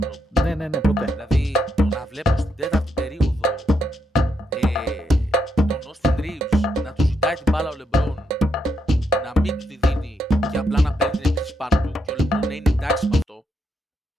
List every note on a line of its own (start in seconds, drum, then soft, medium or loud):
0.01 bombo rim soft
0.01 cowbell medium
0.01 high conga soft
0.13 shekere soft
0.37 bombo rim medium
0.37 bombo low medium
0.37 cowbell medium
0.37 low conga medium
0.37 djembe bass medium
0.37 shekere medium
0.49 djembe slap soft
0.49 djembe tone medium
0.60 bombo rim soft
0.60 high conga soft
0.73 cowbell medium
0.73 high conga soft
0.84 djembe slap medium
0.84 high conga medium
0.84 low conga medium
0.84 djembe bass medium
0.97 bombo rim medium
1.08 cowbell soft
1.08 djembe tone medium
1.08 high conga soft
1.08 shekere soft
1.20 bombo rim soft
1.31 bombo rim soft
1.31 bombo low medium
1.31 djembe slap soft
1.31 djembe bass medium
1.31 low conga medium
1.31 shekere medium
1.45 shekere soft
1.55 bombo rim medium
1.55 cowbell medium
1.55 djembe slap soft
1.55 shekere soft
1.68 high conga soft
1.68 shekere soft
1.78 djembe slap medium
1.78 high conga medium
1.78 djembe tone medium
1.78 low conga medium
1.78 djembe bass medium
1.91 bombo rim soft
1.91 cowbell soft
1.91 high conga soft
1.91 shekere soft
2.03 djembe slap soft
2.15 djembe slap soft
2.15 shekere soft
2.26 bombo rim loud
2.26 bombo low medium
2.26 cowbell soft
2.26 djembe slap soft
2.26 low conga medium
2.26 djembe bass medium
2.26 shekere medium
2.39 bombo rim soft
2.39 djembe tone medium
2.50 djembe slap soft
2.63 cowbell soft
2.63 shekere soft
2.73 bombo rim soft
2.73 djembe slap medium
2.73 high conga medium
2.73 low conga medium
2.73 djembe bass medium
2.73 shekere soft
2.87 djembe slap soft
2.87 shekere soft
2.97 bombo rim soft
2.97 cowbell medium
2.97 djembe tone medium
3.11 djembe slap soft
3.20 bombo low medium
3.20 low conga medium
3.20 djembe bass medium
3.20 shekere medium
3.44 bombo rim medium
3.44 cowbell medium
3.58 shekere soft
3.69 djembe slap medium
3.69 high conga medium
3.69 djembe tone medium
3.69 low conga medium
3.69 djembe bass medium
3.69 shekere soft
3.81 bombo rim soft
3.81 cowbell medium
3.81 djembe slap soft
3.81 high conga soft
3.93 shekere soft
4.16 bombo rim medium
4.16 bombo low medium
4.16 cowbell medium
4.16 low conga medium
4.16 djembe bass medium
4.16 shekere soft
4.29 djembe slap soft
4.39 bombo rim soft
4.39 high conga soft
4.52 cowbell soft
4.52 high conga soft
4.63 djembe slap medium
4.63 high conga medium
4.63 low conga medium
4.63 djembe bass medium
4.76 bombo rim medium
4.87 cowbell soft
4.87 djembe tone medium
4.87 high conga soft
4.87 shekere soft
4.99 bombo rim soft
5.10 bombo low medium
5.10 low conga medium
5.10 djembe bass medium
5.10 shekere soft
5.34 bombo rim medium
5.34 cowbell medium
5.47 shekere soft
5.58 djembe slap medium
5.58 high conga medium
5.58 djembe tone medium
5.58 low conga medium
5.58 djembe bass medium
5.58 shekere soft
5.70 bombo rim soft
5.70 cowbell medium
5.70 high conga soft
5.82 shekere soft
6.05 bombo rim medium
6.05 bombo low medium
6.05 cowbell soft
6.05 low conga medium
6.05 djembe bass medium
6.05 shekere medium
6.19 djembe slap soft
6.19 djembe tone medium
6.29 bombo rim soft
6.29 high conga soft
6.41 cowbell soft
6.41 high conga soft
6.53 djembe slap medium
6.53 high conga medium
6.53 low conga medium
6.53 djembe bass medium
6.64 bombo rim medium
6.76 cowbell soft
6.76 djembe tone medium
6.76 shekere soft
6.88 bombo rim soft
6.99 bombo low medium
6.99 djembe bass medium
6.99 low conga medium
6.99 shekere soft
7.23 bombo rim medium
7.23 cowbell medium
7.36 shekere soft
7.47 djembe slap medium
7.47 high conga medium
7.47 djembe tone medium
7.47 low conga medium
7.47 djembe bass medium
7.47 shekere soft
7.59 bombo rim soft
7.59 cowbell soft
7.59 djembe slap soft
7.59 high conga soft
7.71 shekere soft
7.94 bombo rim medium
7.94 bombo low medium
7.94 cowbell soft
7.94 low conga medium
7.94 djembe bass medium
7.94 shekere medium
8.07 djembe slap soft
8.07 djembe tone medium
8.18 bombo rim soft
8.18 high conga soft
8.31 cowbell medium
8.31 high conga soft
8.41 djembe slap medium
8.41 high conga medium
8.41 low conga medium
8.41 djembe bass medium
8.54 bombo rim medium
8.65 cowbell soft
8.65 high conga soft
8.65 djembe tone medium
8.65 shekere soft
8.78 bombo rim soft
8.88 bombo low medium
8.88 high conga soft
8.88 low conga medium
8.88 djembe bass medium
8.88 shekere soft
9.02 djembe slap soft
9.02 shekere soft
9.12 bombo rim medium
9.12 cowbell medium
9.12 high conga soft
9.25 bombo rim soft
9.36 djembe slap medium
9.36 djembe tone medium
9.36 high conga medium
9.36 djembe bass medium
9.36 low conga medium
9.49 cowbell soft
9.49 djembe slap soft
9.60 shekere soft
9.83 bombo rim medium
9.83 bombo low loud
9.83 cowbell soft
9.83 djembe bass medium
9.83 low conga medium
9.83 shekere medium
9.96 bombo rim soft
9.96 djembe tone medium
10.07 djembe slap soft
10.20 cowbell soft
10.20 djembe slap soft
10.31 djembe slap medium
10.31 high conga medium
10.31 low conga medium
10.31 djembe bass medium
10.31 shekere soft
10.43 bombo rim medium
10.43 djembe slap soft
10.43 low conga soft
10.43 shekere soft
10.55 cowbell soft
10.55 high conga soft
10.55 djembe tone medium
10.67 djembe slap soft
10.67 high conga medium
10.77 bombo low loud
10.77 high conga soft
10.77 low conga medium
10.77 djembe bass medium
10.77 shekere medium
10.90 bombo rim soft
11.01 bombo rim medium
11.01 cowbell medium
11.01 djembe slap medium
11.14 high conga medium
11.14 shekere soft
11.25 djembe tone medium
11.25 low conga medium
11.25 djembe bass medium
11.25 shekere medium
11.37 cowbell medium
11.37 shekere soft
11.48 djembe slap soft
11.48 shekere soft
11.61 bombo rim soft
11.61 djembe slap soft
11.72 bombo rim loud
11.72 bombo low loud
11.72 cowbell soft
11.72 high conga medium
11.72 djembe bass medium
11.72 low conga medium
11.72 shekere medium
11.84 bombo rim soft
11.84 djembe tone medium
11.95 djembe slap medium
12.09 cowbell medium
12.09 high conga soft
12.19 low conga medium
12.19 djembe bass medium
12.19 shekere medium
12.32 bombo rim medium
12.32 high conga medium
12.43 cowbell soft
12.43 djembe tone medium
12.43 shekere soft
12.66 bombo low loud
12.66 high conga soft
12.66 low conga medium
12.66 djembe bass medium
12.66 shekere medium
12.79 bombo rim soft
12.90 bombo rim loud
12.90 cowbell medium
12.90 djembe slap medium
13.03 high conga medium
13.03 shekere soft
13.13 djembe tone medium
13.13 djembe bass medium
13.13 low conga medium
13.13 shekere medium